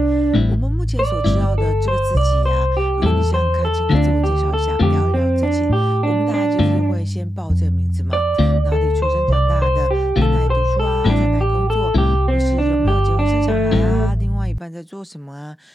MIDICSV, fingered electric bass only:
0, 0, Header, 1, 2, 480
1, 0, Start_track
1, 0, Key_signature, 0, "minor"
1, 0, Tempo, 594059
1, 292, Time_signature, 12, 3, 24, 8
1, 11783, End_track
2, 0, Start_track
2, 0, Title_t, "Fingered electric bass"
2, 0, Program_c, 0, 33
2, 0, Note_on_c, 0, 36, 82
2, 274, Note_off_c, 0, 36, 0
2, 287, Note_on_c, 0, 33, 75
2, 989, Note_off_c, 0, 33, 0
2, 1014, Note_on_c, 0, 31, 81
2, 1712, Note_off_c, 0, 31, 0
2, 1734, Note_on_c, 0, 36, 73
2, 2432, Note_off_c, 0, 36, 0
2, 2453, Note_on_c, 0, 40, 75
2, 3152, Note_off_c, 0, 40, 0
2, 3172, Note_on_c, 0, 38, 74
2, 3872, Note_off_c, 0, 38, 0
2, 3884, Note_on_c, 0, 41, 72
2, 4588, Note_off_c, 0, 41, 0
2, 4603, Note_on_c, 0, 45, 76
2, 5307, Note_off_c, 0, 45, 0
2, 5329, Note_on_c, 0, 43, 81
2, 6031, Note_off_c, 0, 43, 0
2, 6058, Note_on_c, 0, 41, 74
2, 6755, Note_off_c, 0, 41, 0
2, 6779, Note_on_c, 0, 38, 82
2, 7476, Note_off_c, 0, 38, 0
2, 7500, Note_on_c, 0, 36, 73
2, 8196, Note_off_c, 0, 36, 0
2, 8216, Note_on_c, 0, 35, 80
2, 8914, Note_off_c, 0, 35, 0
2, 8937, Note_on_c, 0, 33, 81
2, 9635, Note_off_c, 0, 33, 0
2, 9656, Note_on_c, 0, 36, 80
2, 10354, Note_off_c, 0, 36, 0
2, 10377, Note_on_c, 0, 31, 77
2, 11074, Note_off_c, 0, 31, 0
2, 11094, Note_on_c, 0, 33, 83
2, 11783, Note_off_c, 0, 33, 0
2, 11783, End_track
0, 0, End_of_file